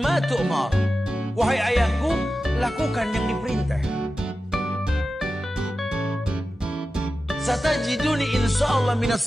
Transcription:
0.02 0.36 C#3 medium
0.02 0.14 E3 medium
0.02 0.14 G3 medium
0.02 0.14 C#4 medium
0.02 0.15 E4 medium
0.02 0.15 A4 medium
0.24 0.68 D5 medium
0.37 0.59 D3 medium
0.37 0.71 D3 medium
0.37 0.59 F#3 medium
0.37 0.59 A3 medium
0.37 0.59 C#4 medium
0.37 0.59 F#4 medium
0.72 1.05 G2 medium
0.72 0.83 D3 medium
0.72 0.83 F#3 medium
0.72 0.83 A3 medium
0.72 0.84 C#4 medium
0.72 0.84 F#4 medium
0.72 1.24 C#5 medium
1.06 1.40 A2 medium
1.06 1.28 D3 medium
1.06 1.28 F#3 medium
1.06 1.28 A3 medium
1.06 1.28 C#4 medium
1.06 1.29 F#4 medium
1.40 1.75 F#2 loud
1.40 1.52 D3 medium
1.40 1.53 F#3 medium
1.40 1.53 A3 medium
1.40 1.53 C#4 medium
1.40 1.53 F#4 medium
1.75 2.09 D2 medium
1.75 1.97 D3 medium
1.75 1.97 F#3 medium
1.75 1.97 A3 medium
1.75 1.98 C#4 medium
1.75 1.98 F#4 medium
1.75 2.08 D5 medium
2.09 2.44 B1 medium
2.09 2.21 D3 medium
2.09 2.21 F#3 medium
2.09 2.22 A3 medium
2.09 2.22 C#4 medium
2.09 2.22 F#4 medium
2.09 2.42 C#5 medium
2.43 2.65 C#2 medium
2.43 2.66 D3 medium
2.43 2.66 F#3 medium
2.43 2.66 A3 medium
2.43 2.66 C#4 medium
2.43 2.67 F#4 medium
2.43 2.66 D5 medium
2.67 2.99 A4 medium
2.67 muted upright bass stroke soft
2.78 3.00 A1 medium
2.78 2.90 D3 medium
2.78 2.90 F#3 medium
2.78 2.91 A3 medium
2.78 2.91 C#4 medium
2.78 2.91 F#4 medium
3.01 3.45 B4 medium
3.01 muted upright bass stroke soft
3.13 3.48 B1 medium
3.13 3.35 B2 medium
3.13 3.35 F#3 medium
3.13 3.35 A3 medium
3.13 3.36 D4 medium
3.13 3.36 F#4 medium
3.47 3.82 C#2 medium
3.47 3.59 B2 medium
3.47 3.60 F#3 medium
3.47 3.60 A3 medium
3.47 3.60 D4 medium
3.47 3.60 F#4 medium
3.83 4.17 D2 medium
3.83 4.05 B2 medium
3.83 4.05 F#3 medium
3.83 4.05 A3 medium
3.83 4.05 D4 medium
3.83 4.05 F#4 medium
4.17 4.51 F#2 medium
4.17 4.29 B2 medium
4.17 4.29 F#3 medium
4.17 4.29 A3 medium
4.17 4.30 D4 medium
4.17 4.30 F#4 medium
4.52 4.86 G2 medium
4.52 4.74 D3 medium
4.52 4.74 F#3 medium
4.52 4.74 B3 medium
4.52 4.74 D4 medium
4.52 4.75 G4 medium
4.52 4.85 D5 loud
4.87 5.07 D2 medium
4.87 4.98 D3 medium
4.87 4.98 F#3 medium
4.87 4.99 B3 medium
4.87 4.99 D4 medium
4.87 4.99 G4 medium
4.87 5.20 C5 medium
5.09 muted upright bass stroke soft
5.21 5.55 F#2 medium
5.21 5.43 D3 medium
5.21 5.43 F#3 medium
5.21 5.43 B3 medium
5.21 5.43 D4 medium
5.21 5.44 G4 medium
5.21 5.43 D5 medium
5.44 5.76 B4 medium
5.56 5.90 G2 loud
5.56 5.68 D3 medium
5.56 5.68 F#3 medium
5.56 5.68 B3 medium
5.56 5.68 D4 medium
5.56 5.68 G4 medium
5.79 6.23 C#5 medium
5.91 6.25 A2 medium
5.91 6.13 E3 medium
5.91 6.13 G3 medium
5.91 6.13 C#4 medium
5.91 6.13 E4 medium
5.91 6.13 A4 medium
6.26 6.59 F#2 medium
6.26 6.37 E3 medium
6.26 6.38 G3 medium
6.26 6.38 C#4 medium
6.26 6.38 E4 medium
6.26 6.38 A4 medium
6.60 6.94 E2 medium
6.60 6.82 E3 medium
6.60 6.82 G3 medium
6.60 6.82 C#4 medium
6.60 6.83 E4 medium
6.60 6.83 A4 medium
6.94 7.29 D2 medium
6.94 7.06 E3 medium
6.94 7.06 G3 medium
6.94 7.07 C#4 medium
6.94 7.07 E4 medium
6.94 7.07 A4 medium
7.29 7.63 C#2 medium
7.29 7.51 E3 medium
7.29 7.51 G3 medium
7.29 7.51 C#4 medium
7.29 7.51 E4 medium
7.29 7.52 A4 medium
7.29 7.62 D5 medium
7.63 7.98 B1 medium
7.63 7.75 E3 medium
7.63 7.76 G3 medium
7.63 7.76 C#4 medium
7.63 7.76 E4 medium
7.63 7.76 A4 medium
7.63 7.97 C#5 medium
7.98 8.33 A1 medium
7.98 8.20 E3 medium
7.98 8.21 G3 medium
7.98 8.21 C#4 medium
7.98 8.21 E4 medium
7.98 8.21 A4 medium
7.98 8.21 D5 medium
8.20 8.53 A4 medium
8.33 8.67 G1 medium
8.33 8.45 E3 medium
8.33 8.45 G3 medium
8.33 8.45 C#4 medium
8.33 8.45 E4 medium
8.33 8.46 A4 medium
8.55 8.99 B4 medium
8.68 9.02 G#1 medium
8.68 8.90 D3 medium
8.68 8.90 G#3 medium
8.68 8.90 B3 medium
8.68 8.90 E4 medium
8.68 8.90 G#4 medium
9.03 9.16 B1 medium
9.03 9.15 D3 medium
9.03 9.15 G#3 medium
9.03 9.15 B3 medium
9.03 9.15 E4 medium
9.03 9.15 G#4 medium

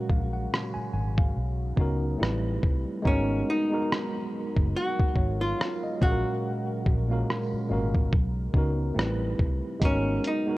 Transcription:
0.00 1.38 A#2 medium
0.00 1.34 C#3 medium
0.00 2.17 F#3 medium
0.00 1.32 G#3 medium
0.00 1.37 G#3 medium
0.00 1.38 C#4 medium
0.00 1.35 F#4 medium
0.00 1.38 F#4 medium
0.00 2.61 F#4 medium
0.00 0.10 A#4 loud
0.00 0.10 F5 medium
0.10 0.46 A#1 medium
0.10 0.32 F5 medium
0.10 kick medium
0.33 0.74 F#5 medium
0.54 cross-stick loud
0.74 0.92 G#5 medium
0.74 muted fingered electric bass stroke soft
0.94 1.30 G#1 medium
0.94 1.16 G#5 medium
1.18 1.58 F5 medium
1.18 kick medium
1.37 1.73 B1 medium
1.37 2.20 C#3 medium
1.37 2.20 D#4 medium
1.76 2.14 C#2 medium
1.76 2.20 B3 medium
1.76 2.20 C#4 medium
1.76 2.21 D#4 medium
1.76 2.22 F#4 medium
1.76 kick medium
1.81 2.22 A#4 medium
2.18 2.57 A1 loud
2.18 3.04 C3 medium
2.18 3.04 G3 medium
2.18 2.91 G3 medium
2.18 2.89 A3 medium
2.18 3.05 A3 medium
2.18 2.90 C4 medium
2.18 2.90 E4 medium
2.23 2.91 B4 medium
2.23 cross-stick loud
2.63 2.84 C2 medium
2.63 kick medium
3.02 3.42 G#1 loud
3.02 5.98 B2 medium
3.02 8.09 F#3 medium
3.02 3.54 G#3 loud
3.02 8.09 G#3 medium
3.02 3.55 B3 medium
3.02 3.55 D#4 loud
3.02 3.56 F#4 loud
3.02 8.08 A#4 medium
3.02 kick loud
3.07 3.50 C#4 medium
3.07 3.56 A#4 loud
3.50 4.72 D#4 loud
3.70 4.84 G#3 medium
3.70 4.85 B3 medium
3.70 4.85 D#4 medium
3.70 4.86 F#4 medium
3.74 4.86 A#4 medium
3.92 cross-stick loud
4.56 4.72 F#1 medium
4.56 kick medium
4.76 5.37 F#4 loud
5.00 muted fingered electric bass stroke soft
5.00 kick medium
5.16 5.53 G#1 medium
5.16 5.57 C#5 medium
5.16 kick medium
5.41 6.02 F4 loud
5.59 5.81 F5 medium
5.59 cross-stick loud
5.83 6.23 D#5 medium
6.01 6.22 A#1 loud
6.01 6.85 A#2 medium
6.01 8.11 C#3 medium
6.01 6.86 G#3 medium
6.01 6.86 C#4 medium
6.01 9.36 F#4 loud
6.01 6.87 F#4 medium
6.01 6.87 F5 medium
6.01 kick loud
6.05 6.10 G#4 medium
6.11 6.91 A#4 medium
6.86 7.22 A#1 medium
6.86 kick medium
7.08 7.55 A#2 medium
7.08 7.56 G#3 medium
7.08 7.56 C#4 medium
7.08 7.57 F#4 medium
7.08 7.57 F5 medium
7.13 7.58 A#4 medium
7.30 cross-stick loud
7.53 muted fingered electric bass stroke soft
7.68 8.07 G#1 medium
7.68 8.11 A#2 medium
7.68 8.12 G#3 medium
7.68 8.13 C#4 medium
7.68 8.13 F#4 medium
7.68 8.13 F5 medium
7.73 8.14 A#4 medium
7.94 kick medium
8.12 8.49 B1 medium
8.12 8.97 C#3 medium
8.12 8.96 D#4 medium
8.12 8.96 A#4 medium
8.12 kick medium
8.54 8.90 C#2 medium
8.54 8.96 B3 medium
8.54 8.97 C#4 medium
8.54 8.97 D#4 medium
8.54 8.98 F#4 medium
8.54 kick medium
8.58 8.99 A#4 medium
8.95 9.33 A1 loud
8.95 9.81 C3 medium
8.95 9.81 G3 medium
8.95 9.67 G3 medium
8.95 9.65 A3 medium
8.95 9.80 A3 medium
8.95 9.66 C4 medium
8.95 9.67 E4 medium
8.99 9.68 B4 loud
8.99 cross-stick loud
9.39 9.60 C2 medium
9.39 kick medium
9.80 10.18 G#1 loud
9.80 10.57 B2 medium
9.80 10.57 F#3 medium
9.80 10.31 G#3 loud
9.80 10.57 G#3 medium
9.80 10.32 B3 medium
9.80 10.32 D#4 loud
9.80 10.33 F#4 loud
9.80 10.57 G#4 medium
9.80 kick loud
9.80 closed hi-hat medium
9.85 10.27 C#4 medium
9.85 10.33 A#4 loud
10.24 10.57 D#4 medium
10.24 closed hi-hat medium
10.46 10.57 G#3 medium
10.46 10.57 B3 medium
10.46 10.57 D#4 medium
10.46 10.57 F#4 medium
10.51 10.57 A#4 medium

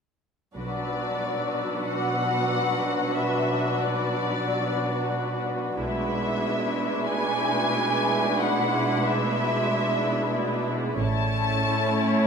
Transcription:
0.56 1.18 B1 soft
0.56 5.74 B2 soft
0.56 5.74 F#3 soft
0.56 5.74 D4 soft
0.56 5.74 F#4 soft
0.56 5.75 F#4 soft
0.56 5.75 B4 soft
0.56 5.74 D5 soft
0.56 1.83 D5 soft
0.56 5.74 F#5 soft
0.56 5.43 D6 soft
0.56 4.77 E6 soft
1.87 3.17 F#5 medium
1.87 5.41 F#6 soft
3.16 3.81 E5 soft
3.81 5.45 D5 soft
5.77 6.39 B1 soft
5.77 10.96 B2 soft
5.77 10.96 G#3 soft
5.77 10.96 D4 soft
5.77 10.96 E4 soft
5.77 11.00 G#4 soft
5.77 10.96 B4 soft
5.77 10.96 D5 soft
5.77 7.04 E5 soft
5.77 10.99 E5 soft
5.77 10.63 B5 soft
5.77 8.94 C#6 soft
7.07 8.37 G#5 medium
7.07 10.63 D6 soft
8.40 9.04 F#5 medium
8.94 9.98 C6 soft
9.05 10.68 E5 medium
11.00 11.61 A1 medium
11.00 12.26 A2 medium
11.00 12.26 A3 medium
11.00 12.26 C#4 medium
11.00 12.26 E4 medium
11.00 12.26 A4 soft
11.00 12.26 C#5 medium
11.00 12.26 C#5 soft
11.00 12.26 E5 soft
11.00 12.26 A5 medium

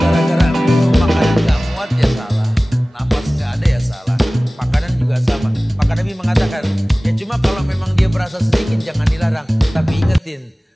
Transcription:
0.00 0.12 E2 loud
0.00 1.44 D3 medium
0.00 0.67 E3 medium
0.00 1.45 G3 medium
0.00 0.68 B3 medium
0.00 1.45 B3 medium
0.00 0.12 D4 medium
0.00 1.45 E4 medium
0.00 0.68 G4 medium
0.00 0.13 G4 medium
0.00 0.12 B4 medium
0.00 0.69 D5 medium
0.00 closed hi-hat soft
0.13 0.48 E3 medium
0.13 0.24 D4 medium
0.13 0.25 G4 medium
0.13 0.25 B4 medium
0.13 open hi-hat medium
0.13 tambourine medium
0.27 muted clean electric guitar stroke soft
0.27 closed hi-hat soft
0.40 muted clean electric guitar stroke soft
0.40 kick loud
0.40 closed hi-hat medium
0.40 tambourine medium
0.54 0.66 D4 medium
0.54 0.67 G4 medium
0.54 0.67 B4 medium
0.54 closed hi-hat soft
0.67 0.90 B2 medium
0.67 1.35 E3 medium
0.67 1.36 B3 medium
0.67 0.78 D4 medium
0.67 0.78 G4 medium
0.67 1.36 G4 medium
0.67 0.79 B4 medium
0.67 1.36 D5 medium
0.67 open hi-hat medium
0.81 muted clean electric guitar stroke soft
0.81 closed hi-hat soft
0.94 1.17 E2 medium
0.94 muted clean electric guitar stroke soft
0.94 kick loud
0.94 snare medium
0.94 tambourine medium
1.08 1.19 D4 soft
1.08 1.18 G4 medium
1.08 1.18 B4 medium
1.08 snare medium
1.20 1.45 A1 loud
1.20 1.35 D4 medium
1.20 1.35 G4 medium
1.20 1.34 B4 medium
1.20 snare medium
1.20 tambourine medium
1.36 snare medium
1.48 1.71 B1 medium
1.48 kick loud
1.48 crash medium
1.48 tambourine soft
1.63 closed hi-hat soft
1.76 tambourine soft
1.90 2.13 B2 medium
1.90 closed hi-hat soft
2.02 kick loud
2.02 snare loud
2.02 tambourine medium
2.17 closed hi-hat soft
2.30 2.53 A2 medium
2.30 tambourine medium
2.44 closed hi-hat soft
2.57 muted fingered electric bass stroke soft
2.57 kick medium
2.57 closed hi-hat medium
2.57 tambourine medium
2.72 2.82 B2 medium
2.72 closed hi-hat soft
2.99 3.10 B1 medium
2.99 closed hi-hat soft
3.11 kick medium
3.11 snare medium
3.11 tambourine medium
3.25 3.36 D2 medium
3.25 closed hi-hat soft
3.38 3.51 G1 medium
3.38 tambourine soft
3.53 3.64 A1 medium
3.53 closed hi-hat soft
3.65 3.88 B1 medium
3.65 kick loud
3.65 closed hi-hat medium
3.80 closed hi-hat soft
3.93 tambourine soft
4.07 4.17 B2 medium
4.07 closed hi-hat soft
4.19 muted fingered electric bass stroke soft
4.19 kick loud
4.19 snare loud
4.19 tambourine medium
4.34 4.45 B2 medium
4.34 closed hi-hat soft
4.47 tambourine medium
4.61 4.72 B1 medium
4.61 closed hi-hat soft
4.74 kick medium
4.74 closed hi-hat medium
4.74 tambourine medium
4.88 4.99 B1 medium
4.88 closed hi-hat soft
5.01 5.23 B2 loud
5.16 closed hi-hat soft
5.28 kick loud
5.28 snare medium
5.28 tambourine medium
5.42 5.53 A2 medium
5.42 closed hi-hat soft
5.55 5.67 A1 loud
5.55 tambourine soft
5.70 5.80 G1 medium
5.70 closed hi-hat soft
5.82 6.05 A1 medium
5.82 kick loud
5.82 closed hi-hat medium
5.82 tambourine soft
5.96 closed hi-hat soft
6.09 tambourine soft
6.24 6.46 A2 medium
6.24 closed hi-hat soft
6.35 kick loud
6.35 snare loud
6.35 tambourine loud
6.50 closed hi-hat soft
6.63 6.86 G2 medium
6.63 snare soft
6.63 tambourine medium
6.78 closed hi-hat soft
6.90 muted fingered electric bass stroke soft
6.90 kick medium
6.90 closed hi-hat medium
6.90 tambourine medium
7.05 7.15 A2 medium
7.05 closed hi-hat soft
7.18 tambourine soft
7.32 7.43 B1 medium
7.32 closed hi-hat soft
7.44 kick medium
7.44 snare medium
7.44 tambourine medium
7.58 7.69 C#2 medium
7.58 closed hi-hat soft
7.71 7.84 F#1 medium
7.71 tambourine soft
7.86 7.97 G1 medium
7.86 closed hi-hat soft
7.98 8.21 A1 medium
7.98 kick loud
7.98 closed hi-hat medium
8.12 closed hi-hat soft
8.26 tambourine soft
8.40 8.51 A2 medium
8.40 closed hi-hat soft
8.52 kick loud
8.52 snare loud
8.52 tambourine medium
8.67 8.78 A2 medium
8.67 closed hi-hat soft
8.80 tambourine medium
8.94 9.05 A1 medium
8.94 closed hi-hat soft
9.06 kick medium
9.06 closed hi-hat medium
9.06 tambourine medium
9.21 9.32 A2 medium
9.21 closed hi-hat medium
9.49 9.59 A2 medium
9.49 closed hi-hat soft
9.61 kick loud
9.61 snare soft
9.61 tambourine medium
9.75 9.87 F#1 medium
9.75 high tom medium
9.88 10.01 G1 medium
9.88 mid tom medium
9.88 tambourine soft
10.02 10.14 A1 medium
10.02 floor tom medium
10.15 closed hi-hat medium

